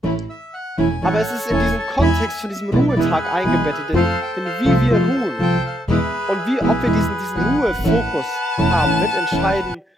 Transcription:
<<
  \new Staff \with { instrumentName = "Violin" } { \time 4/4 \key e \mixolydian \tempo 4 = 123 r1 | r1 | r1 | r1 |
a''1 | }
  \new Staff \with { instrumentName = "Bandoneon" } { \time 4/4 \key e \mixolydian << { r8 e''8 fis''8 gis''8 fis''8 fis''8 gis''8 a''8 | b''8 gis''8 e''8 d''32 e''32 d''16 e''8 fis''8 gis''8 e''8 | f''8 g''8 f''8 e''8 f''8 a''8 g''8 f''8 | e''4 e''8 e''4 r8 fis''4~ |
fis''1 | } \\ { r2 <a' cis''>2 | <e'' gis''>2 <gis' b'>2 | <a' c''>2 <a' c''>2 | <gis' b'>4. <gis' b'>4. b'4~ |
b'1 | } >> }
  \new Staff \with { instrumentName = "String section" } { \time 4/4 \key e \mixolydian <a cis' e'>8 r4 <a cis' e'>8 <a cis' e'>8 r8 <a cis' e'>8 r8 | <gis b e'>8 r4 <gis b e'>8 <gis b e'>8 r8 <gis b e'>8 r8 | <a c' f'>8 r4 <a c' f'>8 <a c' f'>8 r8 <a c' f'>8 r8 | <gis b e'>8 r4 <gis b e'>8 <gis b e'>8 r8 <gis b e'>8 r8 |
<a cis' e'>8 r4 <a cis' e'>8 <a cis' e'>8 r8 <a cis' e'>8 r8 | }
  \new Staff \with { instrumentName = "Nylon-string guitar" } { \time 4/4 \key e \mixolydian <e a cis' e'>8 r4 <e a cis' e'>8 <e a cis' e'>8 r8 <e a cis' e'>8 r8 | <b, e gis b e'>8 r4 <b, e gis b e'>8 <b, e gis b e'>8 r8 <b, e gis b e'>8 r8 | <c f a c' f'>8 r4 <c f a c' f'>8 <c f a c' f'>8 r8 <c f a c' f'>8 r8 | <b, e gis b e'>8 r4 <b, e gis b e'>8 <b, e gis b e'>8 r8 <b, e gis b e'>8 r8 |
<e a cis' e'>8 r4 <e a cis' e'>8 <e a cis' e'>8 r8 <e a cis' e'>8 r8 | }
  \new Staff \with { instrumentName = "Upright bass" } { \clef bass \time 4/4 \key e \mixolydian a,,16. r4 r32 e,,16. r32 a,,16. r8 r32 e,,16. r8 r32 | e,16. r4 r32 b,,16. r32 e,16. r8 r32 b,,16. r8 r32 | f,16. r4 r32 c,16. r32 f,16. r8 r32 c,16. r8 r32 | e,16. r4 r32 b,,16. r32 e,16. r8 r32 b,,16. r16 fis,,32 g,,32 gis,,32 |
a,,16. r4 r32 e,,16. r32 a,,16. r8 r32 e,,16. r16 gis,,32 a,,32 r32 | }
>>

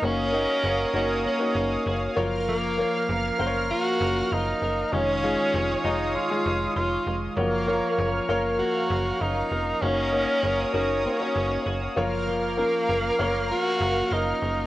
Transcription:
<<
  \new Staff \with { instrumentName = "Analog synth pad" } { \time 4/4 \key fis \major \tempo 4 = 98 << { <cis'' dis'''>2.~ <cis'' dis'''>8 <ais' eis'''>8~ | <ais' eis'''>1 | <cis'' dis'''>1 | <ais' eis'''>1 |
<cis'' dis'''>2.~ <cis'' dis'''>8 <ais' eis'''>8~ | <ais' eis'''>1 | } \\ { eis''1~ | eis''1 | eis''1 | eis''1~ |
eis''2.~ eis''8 eis''8~ | eis''1 | } >> }
  \new Staff \with { instrumentName = "Horn section" } { \time 4/4 \key fis \major <fis dis' ais'>2. r8 <ais ais' eis''>8~ | <ais ais' eis''>2.~ <ais ais' eis''>8 r8 | <gis eis' cis''>2.~ <gis eis' cis''>8 r8 | <ais ais' cis''>2.~ <ais ais' cis''>8 r8 |
<fis dis' ais'>2. r8 <ais ais' eis''>8~ | <ais ais' eis''>2.~ <ais ais' eis''>8 r8 | }
  \new Staff \with { instrumentName = "Grand piano" } { \time 4/4 \key fis \major <ais dis' fis' cis''>8 <ais dis' fis' dis''>4 <ais dis' fis' cis''>8. <ais dis' fis' cis''>4~ <ais dis' fis' cis''>16 <ais eis' ais' cis''>8~ | <ais eis' ais' cis''>8 <ais eis' ais' cis''>4 <ais ais' bis' cis'' eis''>2 r8 | <gis dis' eis' cis''>8 <gis dis' eis' gis'>4 <gis dis' eis' cis''>8. <gis dis' eis' gis'>4.~ <gis dis' eis' gis'>16 | <ais eis' fis' cis''>8 <ais eis' ais' cis''>4 <ais ais' cis'' eis''>2 r8 |
<ais dis' fis' cis''>8 <ais dis' fis' cis''>4 <ais dis' fis' ais'>8. <ais dis' fis' cis''>4~ <ais dis' fis' cis''>16 <ais eis' ais' cis''>8~ | <ais eis' ais' cis''>8 <ais cis' eis' ais'>4 <ais ais' cis'' eis''>2 r8 | }
  \new Staff \with { instrumentName = "Tenor saxophone" } { \time 4/4 \key fis \major cis'4. cis'8 cis'4. r8 | ais4. r8 fis'4 dis'4 | cis'4. dis'8 eis'4 eis'8. r16 | ais4. r8 fis'4 dis'4 |
cis'4. cis'8 cis'4. r8 | ais2 fis'4 dis'4 | }
  \new Staff \with { instrumentName = "Clean electric guitar" } { \time 4/4 \key fis \major ais8 ais8 cis'8 fis'8 ais8 cis'8 fis'8 eis8 | eis8 ais8 b16 cis'16 eis'8 ais8 cis'8 eis'8 ais8 | dis8 gis8 cis'16 dis'16 eis'8 gis8 dis'8 eis'8 gis8 | eis8 ais8 cis'8 eis'8 ais8 cis'8 eis'8 ais8 |
ais8 ais8 cis'8 fis'8 ais8 b16 cis'16 fis'8 eis8 | eis8 ais8 cis'8 eis'8 ais8 cis'8 eis'8 ais8 | }
  \new Staff \with { instrumentName = "FM bass" } { \clef bass \time 4/4 \key fis \major fis,,4 fis,,8 fis,,8. r16 fis,,8 fis,,8 fis,,8~ | fis,,4 fis,,8 fis,,8. r16 fis,,8 fis,,8 fis,,8 | eis,,4 eis,,8 eis,,8. r16 eis,,8 eis,,8 eis,,8 | fis,,4 fis,,8 fis,,8. r16 fis,,8 fis,,8 eis,,8 |
fis,,4 fis,,8 fis,,8. r16 fis,,8 fis,,8 fis,,8~ | fis,,4 fis,,8 fis,,8. r16 fis,,8 fis,,8 fis,,8 | }
>>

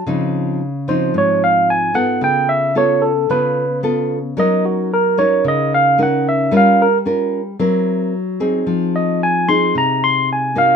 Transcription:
<<
  \new Staff \with { instrumentName = "Tine electric piano" } { \time 4/4 \key des \major \tempo 4 = 112 r4. c''8 des''8 f''8 aes''8 ges''8 | g''8 e''8 des''8 a'8 ces''4 r4 | ees''8 ges'8 bes'8 des''8 ees''8 f''8 ges''8 e''8 | f''8 bes'8 r2. |
r8 ees''8 aes''8 c'''8 bes''8 c'''8 aes''8 f''8 | }
  \new Staff \with { instrumentName = "Nylon-string guitar" } { \time 4/4 \key des \major << { <f c' ees'>4 r8 <f c' ees'>2 <ces' f' a'>8~ | <ces' f' a'>4 <ces' f' a'>8 r8 <ces' f' a'>8 r8 <ces' f' a'>8 r8 | <des' ees' bes'>4 r8 <des' ees' bes'>4. <des' ees' bes'>4 | <des' f' bes'>8 r8 <des' f' bes'>8 r8 <c' fes' bes'>4 r8 <c' ees' aes'>8~ |
<c' ees' aes'>4. <c' ees' aes'>2 <bes ees' ges'>8 | } \\ { des2 aes,2 | des2 des2 | ges2 des2 | g2 ges2 |
f2 c2 | } >> }
>>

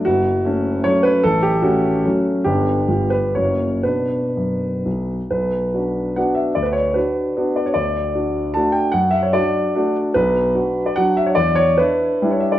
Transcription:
\new Staff \with { instrumentName = "Grand piano" } { \time 3/4 \key b \minor \tempo 4 = 147 << { fis'2 cis''8 b'8 | a'8 g'8 fis'4. r8 | g'4. b'8 cis''4 | b'2~ b'8 r8 |
b'2 fis''8 e''8 | d''16 b'16 cis''8 b'4. d''16 cis''16 | d''2 a''8 g''8 | fis''8 e''16 cis''16 d''4. r8 |
\key e \dorian b'4.~ b'16 d''16 fis''8 e''16 cis''16 | d''8 cis''8 b'4~ b'16 cis''16 e''16 d''16 | } \\ { fis,,4 <a cis'>4 <fis a cis'>4 | a,,4 <a cis'>4 <fis a cis'>4 | <g,, d b d'>4 <g,, g b f'>4 <fis,, ais cis' fis'>4 | <b, d' fis'>4 fis,4 b,,4 |
b,,4 <d' fis'>4 <b d' fis'>4 | d,4 <d' fis'>4 <b d' fis'>4 | d,4 <d' fis'>4 <a d' fis'>4 | fis,4 <d' fis'>4 <a d' fis'>4 |
b,,4 <d' fis'>4 <fis d' fis'>4 | e,4 <d' e'>4 <g d' e'>4 | } >> }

